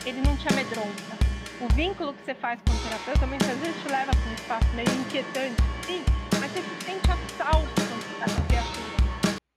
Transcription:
0.01 ride medium
0.25 kick medium
0.25 ride medium
0.49 snare loud
0.49 ride loud
0.74 ride medium
0.98 ride medium
1.21 kick loud
1.21 ride medium
1.46 ride medium
1.70 kick medium
1.70 ride medium
2.67 kick loud
2.67 crash loud
2.92 ride medium
3.15 kick medium
3.15 ride medium
3.40 snare loud
3.40 ride loud
3.65 ride medium
3.89 ride medium
4.13 kick loud
4.13 ride loud
4.37 ride medium
4.62 kick medium
4.62 ride medium
4.86 snare loud
4.86 ride loud
5.10 ride medium
5.35 ride medium
5.58 kick loud
5.58 ride medium
5.83 ride medium
6.07 kick medium
6.07 ride medium
6.31 snare loud
6.31 ride loud
6.56 ride medium
6.81 ride medium
7.04 kick loud
7.04 ride loud
7.29 ride medium
7.53 kick medium
7.53 ride medium
7.77 snare loud
7.77 ride loud
8.01 ride medium
8.27 snare medium
8.38 floor tom medium
8.49 kick loud
8.49 crash medium
8.74 ride medium
8.99 kick medium
8.99 ride medium
9.23 snare loud
9.23 ride loud

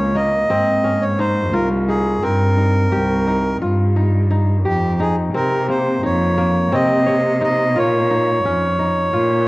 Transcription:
0.00 0.40 C#2 medium
0.00 0.14 A#3 medium
0.00 0.56 C#4 medium
0.00 0.38 D#4 soft
0.00 0.16 C#5 medium
0.15 2.07 A#3 soft
0.15 1.04 D#5 medium
0.50 1.55 G#2 medium
0.50 0.90 C4 medium
0.84 2.28 C#4 soft
1.02 1.19 C#5 medium
1.19 1.88 D#4 medium
1.19 1.54 C5 medium
1.53 2.14 C2 medium
1.53 3.04 F4 medium
1.53 1.69 A#4 medium
1.88 2.57 D#4 soft
1.88 2.23 G#4 medium
2.22 2.83 G2 medium
2.22 4.02 C4 medium
2.22 3.57 A#4 medium
2.57 3.26 D#4 soft
2.92 3.52 C2 medium
2.92 4.33 G4 medium
3.27 3.96 D#4 soft
3.61 4.66 G2 medium
3.61 5.13 F4 medium
3.96 4.30 D#4 soft
4.31 4.99 D#4 medium
4.65 5.25 F2 medium
4.65 5.00 G4 medium
4.65 6.06 G4 medium
5.00 6.02 D#4 medium
5.00 5.16 G#4 medium
5.34 5.94 C3 medium
5.34 6.72 C4 medium
5.34 5.67 A#4 medium
5.68 6.37 A#3 soft
5.68 6.02 C5 medium
6.03 6.63 F2 medium
6.03 7.40 D#4 medium
6.03 6.75 C#5 medium
6.37 8.30 A#3 medium
6.72 7.77 C3 medium
6.72 7.12 C4 medium
6.72 7.42 D#5 medium
7.06 8.21 C#5 medium
7.41 8.10 D#4 medium
7.41 7.78 D#5 medium
7.76 8.36 A#2 medium
7.76 9.13 F4 medium
7.76 9.47 C#5 medium
8.10 8.79 D#4 medium
8.44 9.05 F2 medium
8.44 9.47 C#4 medium
8.79 9.47 D#4 soft
9.13 9.47 A#2 medium
9.13 9.47 F4 medium

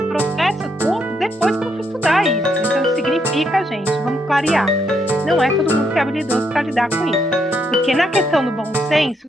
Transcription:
0.00 0.86 G2 medium
0.00 0.14 E4 medium
0.00 0.59 G4 medium
0.00 1.30 A4 medium
0.00 0.69 D5 medium
0.19 0.86 D3 medium
0.19 shaker medium
0.30 shaker soft
0.50 shaker soft
0.60 2.01 G4 medium
0.60 shaker soft
0.80 1.41 A2 medium
0.80 shaker medium
1.01 2.03 B4 medium
1.31 shaker soft
1.42 2.08 A2 medium
1.42 shaker medium
1.52 shaker soft
1.62 2.72 D5 medium
1.82 shaker soft
2.03 3.30 E3 medium
2.03 3.26 B4 medium
2.03 shaker medium
2.23 2.45 D5 medium
2.23 shaker soft
2.44 3.90 F#4 medium
2.44 2.55 C#5 loud
2.53 2.69 C#5 medium
2.53 shaker soft
2.64 4.50 B3 medium
2.64 shaker medium
2.71 2.85 C#5 loud
2.84 3.04 B4 medium
2.95 shaker soft
3.04 3.45 E4 medium
3.04 3.26 B4 medium
3.25 3.86 D3 medium
3.25 4.24 A4 medium
3.25 shaker medium
3.46 5.02 E4 medium
3.86 4.52 D3 medium
3.86 shaker medium
4.07 5.48 G4 medium
4.37 shaker soft
4.47 5.74 G2 medium
4.47 5.59 D5 medium
4.47 shaker medium
4.68 4.89 D5 loud
4.88 6.20 A4 medium
4.88 5.31 C#5 medium
5.08 5.74 D3 medium
5.08 shaker medium
5.19 shaker soft
5.30 5.39 B4 medium
5.39 shaker soft
5.49 6.90 G4 medium
5.49 5.71 G4 medium
5.69 6.29 A2 medium
5.69 6.13 A4 medium
5.69 shaker medium
5.90 6.91 B4 medium
6.20 shaker soft
6.30 6.96 A2 medium
6.30 shaker medium
6.40 shaker soft
6.51 7.62 D5 medium
6.71 shaker soft
6.91 8.18 E3 medium
6.91 8.14 B4 medium
6.91 shaker medium
7.13 7.33 D5 medium
7.32 8.78 F#4 medium
7.32 7.74 C#5 medium
7.52 9.09 B3 medium
7.52 shaker medium
7.63 shaker soft
7.74 8.15 B4 medium
7.83 shaker soft
7.93 8.34 E4 medium
7.93 shaker soft
8.13 8.73 D3 medium
8.13 9.09 D5 medium
8.13 shaker medium
8.34 9.09 E4 medium
8.65 shaker soft
8.74 9.09 D3 medium
8.74 shaker medium
8.85 shaker soft
8.95 9.09 G4 medium

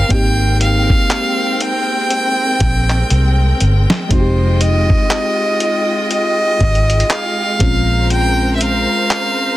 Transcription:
0.00 4.06 A#4 medium
0.00 0.13 F5 loud
0.00 7.56 G5 medium
0.09 0.93 G#1 loud
0.09 9.57 G#3 medium
0.09 4.06 A#3 medium
0.09 4.06 C4 medium
0.09 4.07 D#4 medium
0.09 0.61 G5 loud
0.09 kick loud
0.09 closed hi-hat medium
0.14 4.08 G4 medium
0.61 1.63 F5 loud
0.61 closed hi-hat medium
0.90 kick loud
1.10 clap loud
1.10 closed hi-hat medium
1.61 3.61 G5 loud
1.61 closed hi-hat medium
2.10 closed hi-hat medium
2.60 3.02 A#1 medium
2.60 kick medium
2.60 closed hi-hat medium
2.90 clap medium
3.10 3.52 C2 loud
3.10 closed hi-hat medium
3.60 3.85 G1 medium
3.60 closed hi-hat medium
3.90 snare medium
4.09 4.93 F1 loud
4.09 7.56 G#3 medium
4.09 7.56 C4 medium
4.09 7.57 D#4 medium
4.09 7.57 F4 medium
4.09 4.63 C5 medium
4.09 7.57 D#5 medium
4.09 kick loud
4.09 closed hi-hat medium
4.14 4.20 F#4 medium
4.20 7.61 G4 medium
4.61 6.11 D#5 loud
4.61 closed hi-hat medium
4.90 kick loud
5.10 clap loud
5.10 closed hi-hat medium
5.60 closed hi-hat medium
6.11 7.13 D#5 loud
6.11 closed hi-hat medium
6.61 7.02 G#1 medium
6.61 kick medium
6.61 closed hi-hat soft
6.75 closed hi-hat soft
6.90 closed hi-hat medium
7.00 closed hi-hat medium
7.10 8.11 F5 loud
7.10 clap loud
7.10 closed hi-hat medium
7.59 8.85 A#1 medium
7.59 9.57 G#3 medium
7.59 9.57 C4 medium
7.59 9.57 C#4 medium
7.59 9.57 A#4 medium
7.59 9.57 C5 medium
7.59 9.57 A#5 medium
7.59 kick loud
7.59 closed hi-hat medium
7.63 9.57 F4 medium
8.10 8.52 G5 loud
8.10 closed hi-hat medium
8.56 8.63 E5 medium
8.61 9.57 F5 loud
8.61 closed hi-hat medium
9.10 clap loud
9.10 closed hi-hat medium

